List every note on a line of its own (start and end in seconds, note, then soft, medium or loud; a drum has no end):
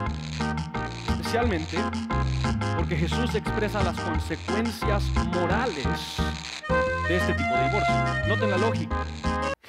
0.06 0.61 D#2 medium
0.06 bombo low medium
0.06 bombo rim medium
0.06 long guiro medium
0.40 0.52 A#3 medium
0.40 0.52 D#4 medium
0.40 0.52 G4 medium
0.40 bombo rim medium
0.40 high conga medium
0.40 short guiro medium
0.57 bombo rim medium
0.57 low conga medium
0.57 short guiro medium
0.74 1.10 A#1 loud
0.74 0.86 A#3 medium
0.74 0.86 D#4 medium
0.74 0.86 G4 medium
0.74 bombo rim medium
0.74 long guiro medium
1.08 1.36 G2 medium
1.08 1.14 A#3 medium
1.08 1.14 D#4 medium
1.08 1.15 G4 medium
1.08 bombo low medium
1.08 bombo rim medium
1.08 high conga medium
1.08 low conga medium
1.08 short guiro medium
1.25 1.42 A#3 medium
1.25 1.43 D#4 medium
1.25 1.43 G4 medium
1.25 bombo rim medium
1.25 short guiro medium
1.42 1.97 F2 medium
1.42 bombo low medium
1.42 bombo rim medium
1.42 long guiro medium
1.76 1.88 C4 medium
1.76 1.89 F4 medium
1.76 1.89 G#4 medium
1.76 bombo rim medium
1.76 high conga medium
1.76 short guiro medium
1.93 bombo rim medium
1.93 high conga medium
1.93 short guiro medium
2.10 2.46 C2 medium
2.10 2.22 C4 medium
2.10 2.22 F4 medium
2.10 2.22 G#4 medium
2.10 bombo rim medium
2.10 long guiro medium
2.44 2.72 G#2 medium
2.44 2.50 C4 medium
2.44 2.51 F4 medium
2.44 2.51 G#4 medium
2.44 bombo low medium
2.44 bombo rim medium
2.44 high conga medium
2.44 short guiro medium
2.61 2.78 C4 medium
2.61 2.79 F4 medium
2.61 2.79 G#4 medium
2.61 bombo rim medium
2.61 short guiro medium
2.79 3.33 D#2 medium
2.79 bombo low medium
2.79 bombo rim medium
2.79 long guiro medium
3.12 3.24 A#3 medium
3.12 3.24 D#4 medium
3.12 3.24 G4 medium
3.12 bombo rim medium
3.12 high conga medium
3.12 short guiro medium
3.29 bombo rim medium
3.29 high conga medium
3.29 low conga medium
3.29 short guiro medium
3.46 3.82 A#1 loud
3.46 3.58 A#3 medium
3.46 3.58 D#4 medium
3.46 3.58 G4 medium
3.46 bombo rim medium
3.46 long guiro medium
3.80 4.08 G2 medium
3.80 3.86 A#3 medium
3.80 3.86 D#4 medium
3.80 3.87 G4 medium
3.80 bombo low medium
3.80 bombo rim medium
3.80 high conga medium
3.80 low conga medium
3.80 short guiro medium
3.97 4.15 A#3 medium
3.97 4.15 D#4 medium
3.97 4.15 G4 medium
3.97 bombo rim medium
3.97 short guiro medium
4.14 4.69 F2 medium
4.14 bombo low medium
4.14 bombo rim medium
4.14 long guiro medium
4.48 4.60 C4 medium
4.48 4.60 F4 medium
4.48 4.61 G#4 medium
4.48 bombo rim medium
4.48 high conga medium
4.48 short guiro medium
4.65 bombo rim medium
4.65 high conga medium
4.65 short guiro medium
4.82 5.18 C2 loud
4.82 4.94 C4 medium
4.82 4.94 F4 medium
4.82 4.94 G4 medium
4.82 bombo rim medium
4.82 long guiro medium
5.16 5.44 G#2 medium
5.16 5.22 C4 medium
5.16 5.22 F4 medium
5.16 5.23 G#4 medium
5.16 bombo low medium
5.16 bombo rim medium
5.16 high conga medium
5.16 short guiro medium
5.32 5.50 C4 medium
5.32 5.50 F4 medium
5.32 5.50 G#4 medium
5.32 bombo rim medium
5.32 short guiro medium
5.50 5.63 D#2 medium
5.50 5.61 A#3 medium
5.50 5.61 D#4 medium
5.50 5.61 G4 medium
5.50 bombo low medium
5.50 low conga medium
5.50 long guiro medium
5.84 5.97 D#2 medium
5.84 5.95 A#3 medium
5.84 5.96 D#4 medium
5.84 5.96 G4 loud
5.84 bombo low medium
5.84 low conga medium
5.84 long guiro loud
6.18 6.31 D#2 medium
6.18 6.29 A#3 medium
6.18 6.29 D#4 medium
6.18 6.29 G4 medium
6.18 bombo low loud
6.18 low conga loud
6.18 long guiro loud
6.63 6.70 D#5 medium
6.69 6.82 D#2 medium
6.69 6.81 A#3 medium
6.69 6.81 D#4 medium
6.69 6.81 G4 medium
6.69 7.05 C5 medium
6.69 bombo low medium
6.69 low conga loud
6.69 long guiro loud
6.87 7.41 F2 loud
6.87 long guiro medium
7.04 7.35 D#5 medium
7.20 7.32 C4 medium
7.20 7.33 F4 medium
7.20 7.33 G#4 medium
7.20 high conga medium
7.20 short guiro medium
7.38 7.70 F5 medium
7.38 high conga medium
7.38 short guiro medium
7.54 7.82 C2 medium
7.54 7.66 C4 medium
7.54 7.66 F4 medium
7.54 7.67 G#4 medium
7.54 long guiro medium
7.71 8.07 F5 loud
7.88 8.16 C2 medium
7.88 8.12 C4 medium
7.88 8.12 F4 medium
7.88 8.12 G#4 medium
7.88 high conga medium
7.88 short guiro medium
8.06 8.21 D#5 medium
8.06 short guiro medium
8.22 8.77 G#2 medium
8.22 8.40 D#5 medium
8.22 long guiro medium
8.40 8.72 C5 medium
8.56 8.68 C4 medium
8.56 8.68 D#4 medium
8.56 8.69 G#4 medium
8.56 high conga medium
8.56 short guiro medium
8.74 high conga medium
8.74 low conga medium
8.74 short guiro medium
8.90 9.18 D#2 medium
8.90 9.02 C4 medium
8.90 9.03 D#4 medium
8.90 9.03 G#4 medium
8.90 long guiro medium
9.24 9.52 D#2 medium
9.24 9.48 C4 medium
9.24 9.48 D#4 medium
9.24 9.48 G#4 loud
9.24 high conga medium
9.24 low conga medium
9.24 short guiro medium
9.42 9.54 C#5 medium
9.42 short guiro medium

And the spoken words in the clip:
Especialmente porque Jesús expresa las consecuencias morales de este tipo de divorcio. Noten la lógica.